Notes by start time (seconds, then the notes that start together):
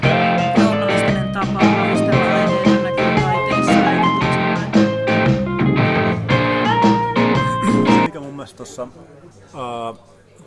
0.03 F1 F3 A3 D#4 G4 C5 F5, kick, closed hi-hat
0.20 C5 F5
0.37 F1 C5 F5, muted overdriven electric guitar stroke, snare, closed hi-hat
0.54 A1 A4 D5, muted overdriven electric guitar stroke, snare, closed hi-hat
0.72 A4 D5
0.89 A1 F3 A3 D#4 G4 A4 D5, snare, closed hi-hat
1.07 C2 D#5, muted overdriven electric guitar stroke, kick, closed hi-hat
1.42 C2, muted overdriven electric guitar stroke, snare, closed hi-hat
1.59 A1 F3 A3 D#4 G4 G#5, snare, closed hi-hat
1.79 F5
1.93 A1 F3 A3 C4 D#4 G4 D#5, muted overdriven electric guitar stroke, snare, closed hi-hat
2.12 F1 F3 A3 D#4 G4 C5, kick, closed hi-hat
2.31 D#5
2.46 F1 C5, muted overdriven electric guitar stroke, snare, closed hi-hat
2.64 F1 C5, muted overdriven electric guitar stroke, snare, closed hi-hat
2.98 F1 F3 A3 D#4 G4, snare, closed hi-hat
3.16 F1 G#4, muted overdriven electric guitar stroke, kick, snare, closed hi-hat
3.34 C5
3.50 F1 F3 A3 C4 D#4 G4 D#5, muted overdriven electric guitar stroke, snare, closed hi-hat
3.67 F1 F3 A3 D#4 G4 F5, snare, closed hi-hat
3.87 G#5
4.03 F1 C6, muted overdriven electric guitar stroke, snare, closed hi-hat
4.21 F1 F3 A3 D#4 G4 A5, kick, closed hi-hat
4.55 F1, muted overdriven electric guitar stroke, snare, closed hi-hat
4.73 A1 C5, muted overdriven electric guitar stroke, snare, closed hi-hat
5.07 A1 F3 A3 D#4 G4, snare, closed hi-hat
5.25 C2, muted overdriven electric guitar stroke, kick, snare
5.46 F4
5.59 C2 F3 A3 C4 D#4 G4, muted overdriven electric guitar stroke, high tom
5.66 G#4
5.76 A1 F3 A3 D#4 G4, mid tom
5.83 A4
5.95 mid tom
6.12 A1, muted overdriven electric guitar stroke
6.29 A#1 A#3 D4 G#4 C5, kick, closed hi-hat
6.64 A#1 A#4, muted overdriven electric guitar stroke, snare, closed hi-hat
6.82 A#1, muted overdriven electric guitar stroke, snare, closed hi-hat
7.15 A#1 F3 A#3 C4 D4 G#4 C5, snare, closed hi-hat
7.35 A#1 C5, muted overdriven electric guitar stroke, kick, snare, closed hi-hat
7.67 A#1 F3 A#3 C4 D4 G#4, muted overdriven electric guitar stroke, snare, closed hi-hat
7.86 A#1 A#3 D4 G#4 A#4 C5, snare, closed hi-hat